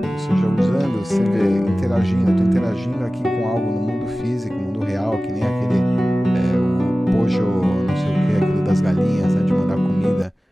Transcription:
\new Staff \with { instrumentName = "Nylon-string guitar" } { \clef bass \time 3/4 \key b \minor \tempo 4 = 73 << { \tuplet 3/2 { r4 b8 r4 d'8 r4 e'8 } | \tuplet 3/2 { r4 fis'8 } r2 | \tuplet 3/2 { r4 fis'8 } r2 | \tuplet 3/2 { r4 fis'8 } r2 | } \\ { \tuplet 3/2 { d8 fis8 fis8 e8 g8 g8 fis,8 fis8 fis8 } | \tuplet 3/2 { b,8 d'4 d'8 fis'8 d'8 cis'8 d'8 fis'8 } | \tuplet 3/2 { b,8 fis4 fis8 b8 d'8 fis8 b8 fis8 } | \tuplet 3/2 { d8 fis4 fis8 b8 fis8 b8 fis8 b8 } | } >> }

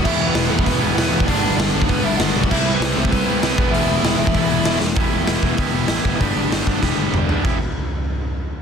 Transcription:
<<
  \new Staff \with { instrumentName = "Lead electric guitar" } { \time 4/4 \key e \minor \tempo 4 = 195 <e' e''>8. <b b'>8. <a a'>8 <b b'>4 <b b'>4 | <d' d''>4 <d' d''>4 <b b'>8 <e' e''>8 <fis' fis''>4 | <e' e''>8. <b b'>8. <a a'>8 <b b'>4 <b b'>4 | <e' e''>2.~ <e' e''>8 r8 |
r1 | r1 | r1 | }
  \new Staff \with { instrumentName = "Overdriven electric guitar" } { \time 4/4 \key e \minor <e g b e'>2~ <e g b e'>8 <e g b e'>8 <e g b e'>4 | <g, d g b d'>2~ <g, d g b d'>8 <g, d g b d'>8 <g, d g b d'>4 | <c g c' e'>2~ <c g c' e'>8 <c g c' e'>8 <c g c' e'>8 <e g b e'>8~ | <e g b e'>2 <e g b e'>8 <e g b e'>4 r8 |
<e b e' g'>2 <e b e' g'>2 | <g b d' g'>2 <g b d' g'>2 | <e b e' g'>8 r2. r8 | }
  \new Staff \with { instrumentName = "Overdriven electric guitar" } { \clef bass \time 4/4 \key e \minor <e, b, e>4. <e, b, e>2~ <e, b, e>8 | <g, d g>4. <g, d g>2~ <g, d g>8 | <c g c'>4. <c g c'>2 <e, b, e>8~ | <e, b, e>4 <e, b, e>2~ <e, b, e>8 r8 |
r1 | r1 | r1 | }
  \new Staff \with { instrumentName = "Distorted electric guitar" } { \clef bass \time 4/4 \key e \minor <e, b, e>2.~ <e, b, e>8 <e, b, e>8 | <g, d g>2.~ <g, d g>8 <g, d g>8 | <c g c'>2.~ <c g c'>8 <e, b, e>8~ | <e, b, e>2. <e, b, e>8 r8 |
<e, b, e>2.~ <e, b, e>8 <e, b, e>8 | <g, d g>2.~ <g, d g>8 <g, d g>8 | <e, b, e>8 r2. r8 | }
  \new Staff \with { instrumentName = "Picked electric bass" } { \clef bass \time 4/4 \key e \minor e,,4 e,,8 e,,8 e,,8 e,,8 e,,8 e,,8 | g,,4 g,,8 g,,8 g,,8 g,,8 g,,8 b,,8 | c,4 c,8 c,8 c,8 c,8 c,8 e,,8 | e,,4 e,,8 e,,8 e,,8 e,,8 e,,8 e,,8 |
e,,8 e,,8 e,,8 e,,8 d,8 e,,8 a,,8 fis,,8 | g,,8 g,,8 g,,8 g,,8 e,,8 g,,8 g,,8 e,8 | e,,8 r2. r8 | }
  \new DrumStaff \with { instrumentName = "Drums" } \drummode { \time 4/4 <cymc bd>4 <hho sn>8. bd16 <hho bd>4 <hho sn>8. bd16 | <hho bd>4 <hho sn>8. bd16 <hho bd>4 <hho sn>8. bd16 | <cymc bd>4 <hho sn>8. bd16 <hho bd>4 <hho sn>8 bd8 | hho4 <hho sn>8. bd16 <hho bd>4 <hho sn>8 sn8 |
<hho bd>4 <hho sn>8 bd8 <hho bd>4 <hho sn>8 bd8 | <hho bd>4 <hho sn>8 bd8 <bd sn>4 toml8 tomfh8 | <cymc bd>4 r4 r4 r4 | }
>>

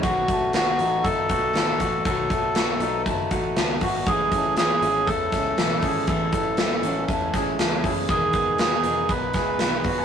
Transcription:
<<
  \new Staff \with { instrumentName = "Melodica" } { \time 4/4 \key b \mixolydian \tempo 4 = 119 fis'4 fis'4 a'2 | a'2 r4. fis'8 | gis'4 gis'4 a'2 | a'2 r4. e'8 |
gis'4 gis'4 b'2 | }
  \new Staff \with { instrumentName = "Clean electric guitar" } { \time 4/4 \key b \mixolydian <fis fis'>8 a8 fis'8 dis'8 a8 fis'8 a8 fis'8 | <fis fis'>8 a8 fis'8 dis'8 a8 fis'8 a8 fis'8 | <e gis'>8 a8 gis'8 cis'8 a4 a8 gis'8 | e8 a4 cis'8 a8 gis'8 a8 gis'8 |
<dis gis'>8 b8 fis'16 gis'16 dis'8 b8 gis'8 b8 fis'16 gis'16 | }
  \new Staff \with { instrumentName = "Steel-string acoustic guitar" } { \time 4/4 \key b \mixolydian <b, dis a b fis'>8 <a b fis'>8 <b, dis a b fis'>8 <a b fis'>8 <dis a b fis'>8 <a b fis'>8 <b, dis a b fis'>8 <a b fis'>8 | <b, dis a b fis'>8 <a b fis'>8 <b, dis a b fis'>8 <a b fis'>8 <dis a b fis'>8 <a b fis'>8 <b, dis a b fis'>8 <a b fis'>8 | <a, e gis cis' e'>8 <gis cis' e'>8 <a, e gis cis' e'>8 <gis cis' e'>8 <e gis cis' e'>8 <gis cis' e'>8 <a, e gis cis' e'>8 <gis cis' e'>8 | <a, e gis cis' e'>8 <gis cis' e'>8 <a, e gis cis' e'>8 <gis cis' e'>8 <e gis cis' e'>8 <gis cis' e'>8 <a, e gis cis' e'>8 <gis cis' e'>8 |
<e, b, dis gis b gis'>8 <dis gis b gis'>8 <e, b, dis gis b gis'>8 <dis gis b gis'>8 <dis gis b gis'>8 <dis gis b gis'>8 <e, b, dis gis b gis'>8 <dis gis b gis'>8 | }
  \new Staff \with { instrumentName = "Picked electric bass" } { \clef bass \time 4/4 \key b \mixolydian b,,4. a,,8 fis,,8 b,,8 a,,8 a,,8 | b,,4. b,,8 fis,,8 a,,8 cis,8 gis,,8 | a,,4. gis,,8 e,8 cis,8 b,,8 gis,,8 | a,,4. a,,8 e,8 a,,8 cis,8 fis,,8 |
e,,4. e,,8 b,,8 cis,8 b,,8 fis,,8 | }
  \new DrumStaff \with { instrumentName = "Drums" } \drummode { \time 4/4 <hh bd>8 <hh bd>8 <hh sn>8 hh8 <hh bd>8 <hh bd>8 <hh sn>8 <hh bd>8 | <hh bd>8 <hh bd>8 <hh sn>8 hh8 <hh bd>8 <hh bd>8 <hh sn>8 <hho bd>8 | <hh bd>8 <hh bd>8 <hh sn>8 hh8 <hh bd>8 <hh bd sn>8 <hh sn>8 <hho bd>8 | <hh bd>8 <hh bd>8 <hh sn>8 hh8 <hh bd>8 <hh bd sn>8 <hh sn>8 <hho bd>8 |
<hh bd>8 <hh bd>8 <hh sn>8 hh8 <hh bd>8 <hh bd sn>8 <hh sn>8 <hho bd>8 | }
>>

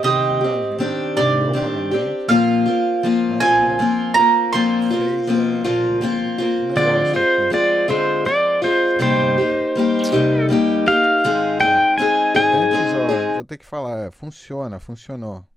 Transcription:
<<
  \new Staff \with { instrumentName = "Mandolin" } { \time 6/8 \key c \minor \tempo 4. = 54 ees''4 r8 d''4 r8 | f''4. aes''4 bes''8 | c'''2 r4 | r2. |
r2. | r2. | }
  \new Staff \with { instrumentName = "Pedal steel guitar" } { \time 6/8 \key c \minor r2. | r2. | r2. | d''8 c''8 d''8 c''8 d''8 c''8 |
c''2 r8 f''8~ | f''8 g''8 aes''8 aes''4. | }
  \new Staff \with { instrumentName = "Steel-string acoustic guitar" } { \time 6/8 \key c \minor <c ees c' g'>8 <c' g'>8 <ees c' d' g'>8 <c ees c' d' g'>8 <ees c' d' g'>8 <c' d' g'>8 | <bes, f bes c' f'>8 <bes c' f'>8 <f bes c' f'>8 <bes, f bes c' f'>8 <f bes c' f'>8 <bes c' f'>8 | <bes, f bes c' f'>8 <bes c' f'>8 <f bes c' f'>8 <bes, f bes c' f'>8 <f bes c' f'>8 <bes c' f'>8 | <d f aes c' f'>8 <aes c' f'>8 <f aes c' f'>8 <d f aes c' f'>8 <f aes c' f'>8 <aes c' f'>8 |
<c g bes ees' g'>8 <bes ees' g'>8 <g bes ees' g'>8 <c g bes ees' g'>8 <g bes ees' g'>8 <bes ees' g'>8 | <aes, ees aes c' ees' aes'>8 <aes c' ees' aes'>8 <aes c' ees' aes'>8 <aes, ees aes c' ees' aes'>8 <aes c' ees' aes'>8 <aes c' ees' aes'>8 | }
>>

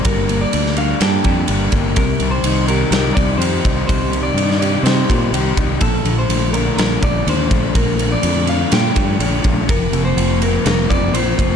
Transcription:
<<
  \new Staff \with { instrumentName = "Clean electric guitar" } { \time 4/4 \key bes \major \tempo 4 = 124 bes'8. d''8. f''8 g''4. r8 | bes'8. c''8. bes'8 bes'8 d''8 c''4 | c''8. d''8. d''8 c''4. r8 | a'8. c''8. bes'8 bes'8 d''8 c''4 |
bes'8. d''8. f''8 g''4. r8 | bes'8. c''8. bes'8 bes'8 d''8 c''8 c''8 | }
  \new Staff \with { instrumentName = "Overdriven electric guitar" } { \time 4/4 \key bes \major <g bes d'>8 bes8 bes8 d'8 bes8 g8 d'8 bes8 | c8 g8 ees'8 g'8 ees'8 c'8 g'8 ees'8 | c8 g8 ees'8 g'8 ees'8 c'8 g'8 ees'8 | bes,8 f8 a8 d'8 a8 f8 d'8 a8 |
bes,8 f8 a8 d'8 a8 f8 d'8 a8 | f8 bes8 bes8 c'8 bes8 f8 c'8 bes8 | }
  \new Staff \with { instrumentName = "Overdriven electric guitar" } { \clef bass \time 4/4 \key bes \major <g bes d' a'>8 bes8 g8 bes8 a'8 d'8 g8 bes8 | c8 ees8 ees8 g8 g'4 ees8 g8 | c8 ees8 ees8 g8 g'4 ees8 g8 | bes,8 d8 d8 a8 f'8 d'8 d8 a8 |
bes,8 d8 d8 a8 f'8 d'8 d8 a8 | f,8 c8 f8 bes8 f'8 c'8 f8 bes8 | }
  \new Staff \with { instrumentName = "Fingered electric bass" } { \clef bass \time 4/4 \key bes \major g,,4 d,4 g,8 f,8 g,,8 g,,8 | c,8 c,8 c,4 c,8 c,8 f,8 c,8 | c,4 g,4 c8 bes,8 c,8 c,8 | bes,,8 bes,,8 bes,,4 bes,,8 bes,,8 ees,8 bes,,8 |
bes,,4 f,4 bes,8 g,8 bes,,8 bes,,8 | f,,8 f,,8 f,,4 f,,8 f,,8 bes,,8 f,,8 | }
  \new DrumStaff \with { instrumentName = "Drums" } \drummode { \time 4/4 <bd cymr>8 cymr8 cymr16 sn16 cymr8 <cymr sn>8 <bd cymr>8 cymr8 <bd cymr>8 | <bd cymr>8 cymr8 cymr8 cymr8 <cymr sn>8 <bd cymr>8 cymr8 <bd cymr>8 | <bd cymr>8 cymr8 cymr16 sn16 cymr8 <cymr sn>8 <bd cymr>8 cymr8 <bd cymr>8 | <bd cymr>8 cymr8 cymr8 cymr8 <cymr sn>8 <bd cymr>8 cymr8 <bd cymr>8 |
<bd cymr>8 cymr8 cymr8 cymr8 <cymr sn>8 <bd cymr>8 cymr8 <bd cymr>8 | <bd cymr>8 cymr8 cymr8 cymr8 <cymr sn>8 <bd cymr>8 cymr8 <bd cymr>8 | }
>>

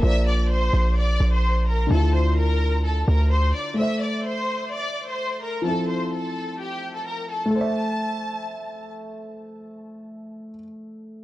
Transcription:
<<
  \new Staff \with { instrumentName = "Violin section" } { \time 4/4 \key a \phrygian \tempo 4 = 128 <e'' e'''>8 <d'' d'''>8 <c'' c'''>4 <d'' d'''>8. <c'' c'''>8. <bes' bes''>8 | <a' a''>8 <c'' c'''>8 <bes' bes''>4 <a' a''>8 <bes' bes''>8 <c'' c'''>8 <d'' d'''>8 | <e'' e'''>8 <d'' d'''>8 <c'' c'''>4 <d'' d'''>8. <c'' c'''>8. <bes' bes''>8 | <a' a''>8 <c'' c'''>8 <a' a''>4 <g' g''>8. <a' a''>16 <bes' bes''>8 <a' a''>8 |
a''2. r4 | r1 | }
  \new Staff \with { instrumentName = "Grand piano" } { \time 4/4 \key a \phrygian <bes f' c'' d''>1 | <d d' e' f'>1 | <a a' c'' e''>1 | <f c' e' a'>1 |
<a a' c'' e''>1~ | <a a' c'' e''>1 | }
  \new Staff \with { instrumentName = "808-style bass" } { \clef bass \time 4/4 \key a \phrygian bes,,4. bes,,4 bes,,4. | d,2~ d,8 d,4 r8 | r1 | r1 |
r1 | r1 | }
>>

